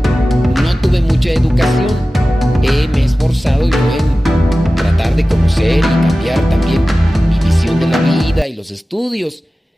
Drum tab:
HH |x-x-x-x-x-x-x-x-|x-x-x-x-x-x-x-x-|x-x-x-x-x-x-x-x-|x-x-x-x-x-x-x-x-|
CP |----x-------x---|----x-------x---|----x-------x---|----x-------x---|
SD |----o-------o---|----o-------o---|----o-------o---|----o-------o---|
BD |o--o--o-o-o-----|o--o--o---o---o-|o--o--o-o-o-----|o--o--o-------o-|